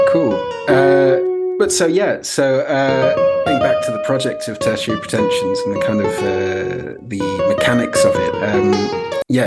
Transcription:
0, 0, Header, 1, 2, 480
1, 0, Start_track
1, 0, Tempo, 575816
1, 242, Time_signature, 4, 2, 24, 8
1, 7687, End_track
2, 0, Start_track
2, 0, Title_t, "Steel-string acoustic guitar"
2, 0, Program_c, 0, 25
2, 0, Note_on_c, 0, 73, 100
2, 255, Note_off_c, 0, 73, 0
2, 258, Note_on_c, 0, 71, 103
2, 424, Note_off_c, 0, 71, 0
2, 424, Note_on_c, 0, 70, 80
2, 577, Note_off_c, 0, 70, 0
2, 581, Note_on_c, 0, 66, 76
2, 1737, Note_off_c, 0, 66, 0
2, 2406, Note_on_c, 0, 70, 86
2, 2520, Note_on_c, 0, 75, 86
2, 2526, Note_off_c, 0, 70, 0
2, 2641, Note_off_c, 0, 75, 0
2, 2644, Note_on_c, 0, 73, 82
2, 2885, Note_off_c, 0, 73, 0
2, 2888, Note_on_c, 0, 77, 107
2, 3005, Note_off_c, 0, 77, 0
2, 3008, Note_on_c, 0, 75, 104
2, 3811, Note_off_c, 0, 75, 0
2, 3843, Note_on_c, 0, 73, 95
2, 3907, Note_off_c, 0, 73, 0
2, 4080, Note_on_c, 0, 74, 101
2, 4145, Note_off_c, 0, 74, 0
2, 4322, Note_on_c, 0, 71, 93
2, 4767, Note_off_c, 0, 71, 0
2, 4798, Note_on_c, 0, 73, 98
2, 5022, Note_off_c, 0, 73, 0
2, 5037, Note_on_c, 0, 69, 94
2, 5151, Note_off_c, 0, 69, 0
2, 5151, Note_on_c, 0, 66, 72
2, 5635, Note_off_c, 0, 66, 0
2, 6004, Note_on_c, 0, 71, 98
2, 6151, Note_off_c, 0, 71, 0
2, 6161, Note_on_c, 0, 73, 93
2, 6314, Note_off_c, 0, 73, 0
2, 6318, Note_on_c, 0, 75, 93
2, 6627, Note_off_c, 0, 75, 0
2, 6631, Note_on_c, 0, 73, 94
2, 6784, Note_off_c, 0, 73, 0
2, 6793, Note_on_c, 0, 71, 97
2, 6945, Note_off_c, 0, 71, 0
2, 6948, Note_on_c, 0, 70, 87
2, 7116, Note_on_c, 0, 66, 88
2, 7119, Note_off_c, 0, 70, 0
2, 7273, Note_off_c, 0, 66, 0
2, 7273, Note_on_c, 0, 68, 76
2, 7437, Note_off_c, 0, 68, 0
2, 7439, Note_on_c, 0, 70, 82
2, 7599, Note_off_c, 0, 70, 0
2, 7599, Note_on_c, 0, 73, 83
2, 7687, Note_off_c, 0, 73, 0
2, 7687, End_track
0, 0, End_of_file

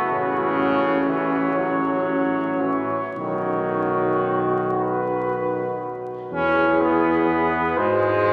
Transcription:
0, 0, Header, 1, 6, 480
1, 0, Start_track
1, 0, Key_signature, 4, "major"
1, 0, Tempo, 995025
1, 54, Time_signature, 6, 3, 24, 8
1, 1015, Tempo, 1054482
1, 2935, Tempo, 963082
1, 3932, End_track
2, 0, Start_track
2, 0, Title_t, "Cornet"
2, 0, Program_c, 0, 56
2, 55, Note_on_c, 0, 73, 63
2, 2063, Note_off_c, 0, 73, 0
2, 2223, Note_on_c, 0, 71, 63
2, 2764, Note_off_c, 0, 71, 0
2, 2930, Note_on_c, 0, 71, 67
2, 3656, Note_on_c, 0, 72, 81
2, 3663, Note_off_c, 0, 71, 0
2, 3932, Note_off_c, 0, 72, 0
2, 3932, End_track
3, 0, Start_track
3, 0, Title_t, "Flugelhorn"
3, 0, Program_c, 1, 56
3, 0, Note_on_c, 1, 66, 71
3, 1337, Note_off_c, 1, 66, 0
3, 1501, Note_on_c, 1, 66, 59
3, 2765, Note_off_c, 1, 66, 0
3, 2932, Note_on_c, 1, 68, 75
3, 3638, Note_off_c, 1, 68, 0
3, 3658, Note_on_c, 1, 68, 75
3, 3932, Note_off_c, 1, 68, 0
3, 3932, End_track
4, 0, Start_track
4, 0, Title_t, "Euphonium"
4, 0, Program_c, 2, 58
4, 57, Note_on_c, 2, 61, 68
4, 1336, Note_off_c, 2, 61, 0
4, 1498, Note_on_c, 2, 66, 62
4, 2764, Note_off_c, 2, 66, 0
4, 2935, Note_on_c, 2, 64, 72
4, 3663, Note_on_c, 2, 66, 76
4, 3670, Note_off_c, 2, 64, 0
4, 3932, Note_off_c, 2, 66, 0
4, 3932, End_track
5, 0, Start_track
5, 0, Title_t, "Trombone"
5, 0, Program_c, 3, 57
5, 0, Note_on_c, 3, 57, 77
5, 50, Note_off_c, 3, 57, 0
5, 53, Note_on_c, 3, 49, 93
5, 523, Note_on_c, 3, 52, 79
5, 530, Note_off_c, 3, 49, 0
5, 768, Note_on_c, 3, 54, 73
5, 775, Note_off_c, 3, 52, 0
5, 1256, Note_on_c, 3, 52, 79
5, 1262, Note_off_c, 3, 54, 0
5, 1426, Note_off_c, 3, 52, 0
5, 1497, Note_on_c, 3, 51, 80
5, 2685, Note_off_c, 3, 51, 0
5, 2937, Note_on_c, 3, 61, 98
5, 3179, Note_on_c, 3, 59, 90
5, 3187, Note_off_c, 3, 61, 0
5, 3661, Note_on_c, 3, 56, 100
5, 3668, Note_off_c, 3, 59, 0
5, 3932, Note_off_c, 3, 56, 0
5, 3932, End_track
6, 0, Start_track
6, 0, Title_t, "Tuba"
6, 0, Program_c, 4, 58
6, 52, Note_on_c, 4, 33, 77
6, 1334, Note_off_c, 4, 33, 0
6, 1496, Note_on_c, 4, 35, 65
6, 2763, Note_off_c, 4, 35, 0
6, 2932, Note_on_c, 4, 40, 73
6, 3638, Note_off_c, 4, 40, 0
6, 3660, Note_on_c, 4, 44, 72
6, 3932, Note_off_c, 4, 44, 0
6, 3932, End_track
0, 0, End_of_file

